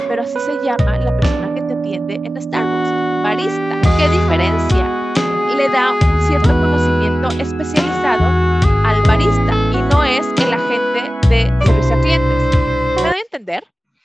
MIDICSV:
0, 0, Header, 1, 7, 480
1, 0, Start_track
1, 0, Key_signature, 4, "major"
1, 0, Tempo, 869565
1, 677, Time_signature, 6, 3, 24, 8
1, 7245, End_track
2, 0, Start_track
2, 0, Title_t, "Tonewheel organ"
2, 0, Program_c, 0, 16
2, 2113, Note_on_c, 0, 68, 64
2, 2113, Note_on_c, 0, 80, 58
2, 2114, Note_on_c, 0, 87, 74
2, 2118, Note_on_c, 0, 78, 58
2, 3541, Note_off_c, 0, 87, 0
2, 3559, Note_on_c, 0, 88, 66
2, 4973, Note_off_c, 0, 68, 0
2, 4973, Note_off_c, 0, 80, 0
2, 4975, Note_off_c, 0, 78, 0
2, 4984, Note_off_c, 0, 88, 0
2, 4995, Note_on_c, 0, 71, 66
2, 4995, Note_on_c, 0, 85, 77
2, 4997, Note_on_c, 0, 76, 57
2, 4998, Note_on_c, 0, 80, 59
2, 6421, Note_off_c, 0, 71, 0
2, 6422, Note_off_c, 0, 85, 0
2, 6423, Note_off_c, 0, 76, 0
2, 6423, Note_off_c, 0, 80, 0
2, 6433, Note_on_c, 0, 83, 57
2, 6435, Note_on_c, 0, 74, 67
2, 6435, Note_on_c, 0, 88, 73
2, 6437, Note_on_c, 0, 84, 64
2, 7245, Note_off_c, 0, 74, 0
2, 7245, Note_off_c, 0, 83, 0
2, 7245, Note_off_c, 0, 84, 0
2, 7245, Note_off_c, 0, 88, 0
2, 7245, End_track
3, 0, Start_track
3, 0, Title_t, "Tenor saxophone"
3, 0, Program_c, 1, 66
3, 1407, Note_on_c, 1, 66, 97
3, 1888, Note_on_c, 1, 67, 89
3, 1897, Note_off_c, 1, 66, 0
3, 2123, Note_off_c, 1, 67, 0
3, 2126, Note_on_c, 1, 68, 102
3, 2367, Note_on_c, 1, 64, 92
3, 2375, Note_off_c, 1, 68, 0
3, 2601, Note_off_c, 1, 64, 0
3, 2604, Note_on_c, 1, 66, 87
3, 2851, Note_on_c, 1, 68, 110
3, 2860, Note_off_c, 1, 66, 0
3, 3566, Note_on_c, 1, 71, 117
3, 3574, Note_off_c, 1, 68, 0
3, 4101, Note_off_c, 1, 71, 0
3, 4293, Note_on_c, 1, 66, 106
3, 4772, Note_on_c, 1, 68, 105
3, 4780, Note_off_c, 1, 66, 0
3, 5244, Note_off_c, 1, 68, 0
3, 5251, Note_on_c, 1, 69, 110
3, 5356, Note_off_c, 1, 69, 0
3, 5375, Note_on_c, 1, 66, 86
3, 5478, Note_off_c, 1, 66, 0
3, 5499, Note_on_c, 1, 68, 85
3, 5734, Note_on_c, 1, 71, 108
3, 5742, Note_off_c, 1, 68, 0
3, 6205, Note_off_c, 1, 71, 0
3, 6408, Note_on_c, 1, 74, 93
3, 6449, Note_on_c, 1, 72, 123
3, 6457, Note_off_c, 1, 74, 0
3, 7245, Note_off_c, 1, 72, 0
3, 7245, End_track
4, 0, Start_track
4, 0, Title_t, "Tine electric piano"
4, 0, Program_c, 2, 4
4, 0, Control_c, 2, 64, 127
4, 0, Note_on_c, 2, 56, 56
4, 0, Note_on_c, 2, 59, 51
4, 0, Note_on_c, 2, 61, 64
4, 0, Note_on_c, 2, 73, 88
4, 197, Note_on_c, 2, 71, 96
4, 211, Note_off_c, 2, 73, 0
4, 441, Note_on_c, 2, 75, 102
4, 444, Note_off_c, 2, 71, 0
4, 672, Note_on_c, 2, 52, 58
4, 675, Note_off_c, 2, 59, 0
4, 675, Note_on_c, 2, 59, 56
4, 678, Note_on_c, 2, 74, 95
4, 679, Note_on_c, 2, 62, 65
4, 683, Note_off_c, 2, 56, 0
4, 683, Control_c, 2, 64, 0
4, 686, Note_off_c, 2, 61, 0
4, 686, Note_off_c, 2, 75, 0
4, 797, Control_c, 2, 64, 127
4, 1389, Note_off_c, 2, 52, 0
4, 1392, Note_off_c, 2, 59, 0
4, 1394, Note_off_c, 2, 62, 0
4, 1395, Note_on_c, 2, 52, 50
4, 1399, Note_on_c, 2, 59, 47
4, 1401, Note_on_c, 2, 62, 53
4, 1614, Note_off_c, 2, 52, 0
4, 1616, Note_off_c, 2, 59, 0
4, 1617, Note_off_c, 2, 62, 0
4, 1855, Note_off_c, 2, 74, 0
4, 2101, Note_on_c, 2, 55, 59
4, 2112, Note_on_c, 2, 59, 67
4, 2124, Control_c, 2, 64, 0
4, 2125, Note_on_c, 2, 75, 62
4, 2135, Note_on_c, 2, 66, 87
4, 2136, Note_on_c, 2, 56, 68
4, 2145, Note_off_c, 2, 55, 0
4, 2229, Control_c, 2, 64, 127
4, 3533, Note_off_c, 2, 59, 0
4, 3539, Note_off_c, 2, 56, 0
4, 3539, Note_off_c, 2, 75, 0
4, 3544, Note_off_c, 2, 66, 0
4, 3545, Note_on_c, 2, 56, 72
4, 3556, Note_on_c, 2, 59, 62
4, 3566, Note_on_c, 2, 63, 66
4, 3578, Note_on_c, 2, 66, 77
4, 4969, Note_off_c, 2, 56, 0
4, 4975, Note_off_c, 2, 59, 0
4, 4979, Note_off_c, 2, 63, 0
4, 4985, Note_off_c, 2, 66, 0
4, 4987, Note_on_c, 2, 56, 73
4, 4998, Note_on_c, 2, 59, 63
4, 5005, Control_c, 2, 64, 0
4, 5008, Note_on_c, 2, 61, 64
4, 5020, Note_on_c, 2, 64, 88
4, 5105, Control_c, 2, 64, 127
4, 6410, Note_off_c, 2, 56, 0
4, 6415, Note_off_c, 2, 59, 0
4, 6420, Note_off_c, 2, 61, 0
4, 6426, Note_off_c, 2, 64, 0
4, 6426, Note_on_c, 2, 55, 81
4, 6437, Note_on_c, 2, 47, 64
4, 6445, Control_c, 2, 64, 0
4, 6449, Note_on_c, 2, 62, 68
4, 6460, Note_on_c, 2, 64, 85
4, 6551, Control_c, 2, 64, 127
4, 7158, Note_on_c, 2, 66, 95
4, 7170, Note_on_c, 2, 54, 72
4, 7245, Note_off_c, 2, 47, 0
4, 7245, Note_off_c, 2, 54, 0
4, 7245, Note_off_c, 2, 55, 0
4, 7245, Note_off_c, 2, 62, 0
4, 7245, Note_off_c, 2, 64, 0
4, 7245, Note_off_c, 2, 66, 0
4, 7245, End_track
5, 0, Start_track
5, 0, Title_t, "Fingered electric bass"
5, 0, Program_c, 3, 33
5, 441, Note_on_c, 3, 35, 85
5, 657, Note_off_c, 3, 35, 0
5, 2122, Note_on_c, 3, 40, 113
5, 2577, Note_off_c, 3, 40, 0
5, 3324, Note_on_c, 3, 39, 87
5, 3538, Note_off_c, 3, 39, 0
5, 3562, Note_on_c, 3, 40, 120
5, 4497, Note_off_c, 3, 40, 0
5, 4525, Note_on_c, 3, 40, 91
5, 4764, Note_on_c, 3, 32, 90
5, 4773, Note_off_c, 3, 40, 0
5, 4979, Note_off_c, 3, 32, 0
5, 5001, Note_on_c, 3, 33, 113
5, 5457, Note_off_c, 3, 33, 0
5, 6205, Note_on_c, 3, 35, 100
5, 6419, Note_off_c, 3, 35, 0
5, 6443, Note_on_c, 3, 36, 119
5, 7245, Note_off_c, 3, 36, 0
5, 7245, End_track
6, 0, Start_track
6, 0, Title_t, "Muted fingered electric bass strokes"
6, 2604, Note_on_c, 9, 29, 51
6, 2659, Note_off_c, 9, 29, 0
6, 5483, Note_on_c, 9, 29, 51
6, 5538, Note_off_c, 9, 29, 0
6, 7245, End_track
7, 0, Start_track
7, 0, Title_t, "Drums"
7, 437, Note_on_c, 9, 36, 95
7, 437, Note_on_c, 9, 42, 71
7, 492, Note_off_c, 9, 36, 0
7, 492, Note_off_c, 9, 42, 0
7, 675, Note_on_c, 9, 36, 99
7, 688, Note_on_c, 9, 38, 89
7, 730, Note_off_c, 9, 36, 0
7, 743, Note_off_c, 9, 38, 0
7, 2116, Note_on_c, 9, 36, 127
7, 2117, Note_on_c, 9, 49, 112
7, 2118, Note_on_c, 9, 42, 80
7, 2172, Note_off_c, 9, 36, 0
7, 2172, Note_off_c, 9, 49, 0
7, 2173, Note_off_c, 9, 42, 0
7, 2592, Note_on_c, 9, 42, 65
7, 2598, Note_on_c, 9, 36, 92
7, 2647, Note_off_c, 9, 42, 0
7, 2653, Note_off_c, 9, 36, 0
7, 2844, Note_on_c, 9, 42, 69
7, 2851, Note_on_c, 9, 38, 119
7, 2899, Note_off_c, 9, 42, 0
7, 2906, Note_off_c, 9, 38, 0
7, 3319, Note_on_c, 9, 36, 99
7, 3319, Note_on_c, 9, 42, 81
7, 3374, Note_off_c, 9, 42, 0
7, 3375, Note_off_c, 9, 36, 0
7, 3556, Note_on_c, 9, 36, 126
7, 3558, Note_on_c, 9, 42, 83
7, 3612, Note_off_c, 9, 36, 0
7, 3613, Note_off_c, 9, 42, 0
7, 4031, Note_on_c, 9, 42, 64
7, 4086, Note_off_c, 9, 42, 0
7, 4283, Note_on_c, 9, 42, 70
7, 4289, Note_on_c, 9, 38, 114
7, 4338, Note_off_c, 9, 42, 0
7, 4345, Note_off_c, 9, 38, 0
7, 4758, Note_on_c, 9, 42, 80
7, 4759, Note_on_c, 9, 36, 100
7, 4813, Note_off_c, 9, 42, 0
7, 4814, Note_off_c, 9, 36, 0
7, 4995, Note_on_c, 9, 42, 72
7, 4996, Note_on_c, 9, 36, 127
7, 5051, Note_off_c, 9, 36, 0
7, 5051, Note_off_c, 9, 42, 0
7, 5471, Note_on_c, 9, 42, 66
7, 5478, Note_on_c, 9, 36, 83
7, 5526, Note_off_c, 9, 42, 0
7, 5533, Note_off_c, 9, 36, 0
7, 5723, Note_on_c, 9, 42, 68
7, 5729, Note_on_c, 9, 38, 105
7, 5778, Note_off_c, 9, 42, 0
7, 5785, Note_off_c, 9, 38, 0
7, 6199, Note_on_c, 9, 42, 85
7, 6200, Note_on_c, 9, 36, 100
7, 6254, Note_off_c, 9, 42, 0
7, 6255, Note_off_c, 9, 36, 0
7, 6437, Note_on_c, 9, 36, 127
7, 6438, Note_on_c, 9, 42, 80
7, 6493, Note_off_c, 9, 36, 0
7, 6493, Note_off_c, 9, 42, 0
7, 6912, Note_on_c, 9, 42, 57
7, 6920, Note_on_c, 9, 36, 83
7, 6968, Note_off_c, 9, 42, 0
7, 6975, Note_off_c, 9, 36, 0
7, 7166, Note_on_c, 9, 42, 67
7, 7221, Note_off_c, 9, 42, 0
7, 7245, End_track
0, 0, End_of_file